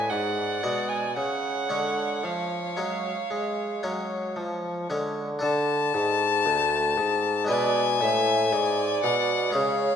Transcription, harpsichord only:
0.00 0.35 G#3 soft
0.00 0.35 F#4 soft
0.00 0.35 D5 soft
0.11 0.60 G#2 medium
0.63 1.13 B2 soft
0.63 1.02 G#3 soft
0.63 1.02 F#4 soft
0.63 1.02 D5 soft
1.17 1.66 C#3 soft
1.69 2.20 D3 soft
1.69 2.47 G#3 soft
1.69 2.47 C#4 soft
1.69 2.47 C#5 soft
2.23 2.73 F3 soft
2.77 3.08 F#3 medium
2.77 3.15 G#3 soft
2.77 3.16 C#4 soft
2.77 3.16 C#5 soft
3.31 3.79 G#3 soft
3.83 4.32 F#3 soft
3.83 4.60 G#3 soft
3.83 4.60 C#4 soft
3.83 4.60 C#5 soft
4.36 4.85 F3 soft
4.90 5.38 D3 soft
4.90 5.27 G#3 soft
4.90 5.28 C#4 soft
4.90 5.28 C#5 soft
5.39 5.90 D3 medium
5.39 7.44 D4 medium
5.39 7.45 A4 medium
5.94 6.42 G#2 medium
6.46 6.94 D2 medium
6.98 7.45 G#2 medium
7.45 9.48 G#3 medium
7.45 9.49 D4 medium
7.45 9.50 B4 medium
7.49 7.97 B2 medium
8.01 8.48 A2 medium
8.53 9.00 G#2 medium
9.04 9.51 B2 medium
9.50 9.96 G#3 medium
9.50 9.96 C#4 medium
9.50 9.96 G#4 medium
9.55 9.96 C#3 medium

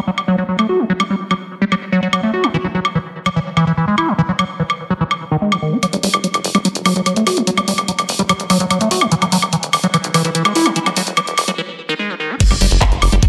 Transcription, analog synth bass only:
5.93 6.00 F#1 medium
6.03 6.10 F#1 medium
6.14 6.21 F#1 medium
6.34 6.41 F#1 medium
6.44 6.52 F#1 loud
6.55 6.62 F#1 medium
6.75 6.82 E1 medium
6.86 6.93 F#1 loud
6.96 7.03 E1 medium
7.16 7.23 F#1 medium
7.27 7.34 F#1 loud
7.37 7.44 F#1 medium
7.57 7.65 F#1 medium
7.68 7.75 F#1 medium
7.78 7.85 F#1 medium
7.99 8.06 F#1 medium
8.09 8.16 F#1 loud
8.19 8.26 F#1 medium
8.40 8.47 E1 medium
8.50 8.57 F#1 loud
8.60 8.67 E1 medium
8.81 8.88 F#1 medium
8.91 8.98 F#1 loud
9.01 9.08 F#1 medium
9.22 9.29 E1 medium
9.32 9.39 E1 loud
9.42 9.49 E1 medium
9.63 9.70 E1 medium
9.73 9.80 E1 loud
9.83 9.91 E1 medium
10.04 10.11 B1 medium
10.25 10.32 B1 medium
10.45 10.52 E1 medium
10.55 10.63 E1 loud
10.66 10.73 E1 medium
10.86 10.93 E1 medium
10.96 11.04 E1 loud
11.07 11.14 E1 medium
11.27 11.34 E1 medium
11.38 11.45 E1 loud
11.48 11.55 E1 medium
12.51 12.58 F#1 medium
12.61 12.68 F#1 loud
12.71 12.78 F#1 medium
12.92 12.99 F#1 medium
13.02 13.09 F#1 loud
13.12 13.19 F#1 medium

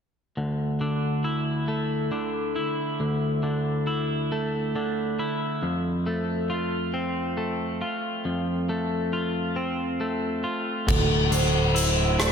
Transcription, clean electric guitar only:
0.37 2.57 D2 soft
0.81 2.10 D3 soft
1.24 2.55 E4 soft
1.68 4.32 A3 soft
2.12 3.42 D3 soft
2.56 3.86 E4 soft
3.00 5.20 D2 soft
3.43 4.74 D3 soft
3.87 5.18 E4 soft
4.32 6.06 A3 soft
4.76 5.64 D3 soft
5.19 5.64 E4 soft
5.63 7.82 F2 soft
6.06 7.37 A3 soft
6.50 7.80 F4 soft
6.94 9.13 C4 soft
7.37 8.68 A3 soft
7.82 9.12 F4 soft
8.25 10.45 F2 soft
8.69 9.99 A3 soft
9.13 10.43 F4 soft
9.56 10.88 C4 soft
10.01 10.88 A3 soft
10.44 10.88 F4 soft
10.87 12.31 D2 medium
11.31 12.31 D3 soft
11.75 12.31 E4 medium
12.19 12.31 A3 medium

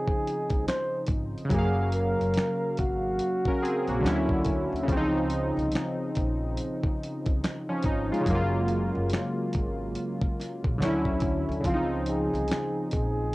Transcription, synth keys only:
0.00 1.44 C#3 medium
0.00 1.46 F3 medium
0.00 1.48 C4 medium
0.00 1.51 D#4 loud
1.45 3.97 C#3 medium
1.49 3.99 F#3 medium
1.54 3.18 A#3 medium
1.58 3.20 F5 medium
3.48 3.62 C#4 medium
3.48 3.62 A#4 medium
3.63 3.87 C4 medium
3.63 3.87 G#4 medium
3.89 4.29 A#3 medium
3.89 4.28 F#4 medium
4.00 4.87 D3 medium
4.00 4.88 F#3 medium
4.05 4.89 C#4 medium
4.05 4.90 E4 medium
4.83 7.35 C#3 medium
4.88 6.95 F3 medium
4.92 6.98 C4 medium
4.97 7.00 D#4 medium
7.69 7.84 F3 medium
7.69 7.84 C#4 medium
7.86 8.10 D#4 medium
8.12 8.52 G#3 medium
8.12 8.34 F4 medium
8.21 10.73 C#3 medium
8.26 10.75 F#3 medium
8.30 10.78 A#3 medium
8.35 10.80 F4 medium
10.78 11.63 D3 medium
10.78 11.65 F#3 medium
10.83 11.66 C#4 medium
10.83 11.67 E4 medium
11.60 13.35 C#3 medium
11.65 13.35 F3 medium
11.69 13.35 C4 medium
11.74 13.35 D#4 medium

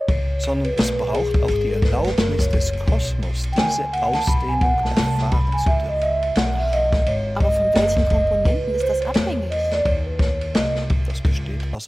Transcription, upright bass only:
0.09 0.75 C#2 medium
0.78 1.45 B1 medium
1.48 2.15 G#1 loud
2.18 2.84 F#1 medium
2.88 3.54 B1 medium
3.58 4.24 C#2 medium
4.28 4.94 B1 medium
4.98 5.64 C2 medium
5.67 6.33 C#2 medium
6.36 7.03 B1 medium
7.06 7.73 G#1 loud
7.76 8.42 F#1 loud
8.45 9.12 C#2 loud
9.15 9.82 E2 medium
9.86 10.52 D#2 loud
10.55 11.22 C2 medium
11.25 11.75 C#2 medium

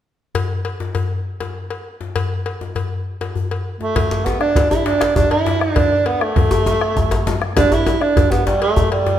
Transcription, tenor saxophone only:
3.81 4.26 A3 medium
4.25 4.39 B3 medium
4.40 4.68 D4 medium
4.70 4.87 E4 medium
4.86 5.16 D4 medium
5.16 5.33 D4 medium
5.31 5.62 E4 medium
5.60 6.07 D4 medium
6.06 6.23 B3 medium
6.21 7.41 A3 medium
7.58 7.75 D4 medium
7.73 8.03 E4 medium
8.01 8.32 D4 medium
8.31 8.45 B3 medium
8.46 8.60 G3 medium
8.62 8.90 A3 medium
8.91 9.19 G3 medium

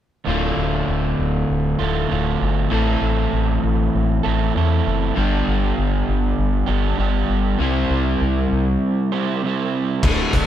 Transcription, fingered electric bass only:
0.27 0.51 D1 medium
0.57 0.81 D1 medium
0.88 1.12 D1 medium
1.19 1.43 D1 medium
1.49 1.74 D1 medium
1.79 2.04 D1 medium
2.11 2.35 D1 medium
2.41 2.65 G1 medium
2.71 2.96 A1 medium
3.01 3.26 A1 medium
3.33 3.57 A1 medium
3.64 3.88 A1 medium
3.95 4.19 A1 medium
4.26 4.49 A1 medium
4.55 4.79 E2 medium
4.86 5.10 F#1 medium
5.17 5.41 G1 medium
5.47 5.71 G1 medium
5.78 6.02 G1 medium
6.08 6.32 G1 medium
6.38 6.62 G1 medium
6.68 6.93 G1 medium
6.98 7.23 G1 medium
7.29 7.53 G1 medium
7.59 7.84 C2 medium
7.90 8.15 C2 medium
8.21 8.45 C2 medium
8.52 8.76 C2 medium
10.03 10.23 D1 medium
10.34 10.46 D1 medium

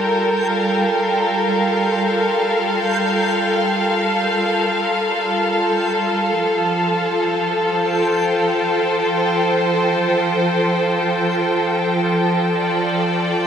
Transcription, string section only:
0.00 6.38 G3 medium
0.00 13.47 F4 medium
0.00 13.47 A4 medium
0.00 6.38 A#4 medium
0.00 0.69 G5 medium
0.40 9.45 F5 medium
6.38 13.47 F3 medium
7.70 12.86 C5 medium
7.85 13.47 G5 medium
12.55 13.47 D5 medium

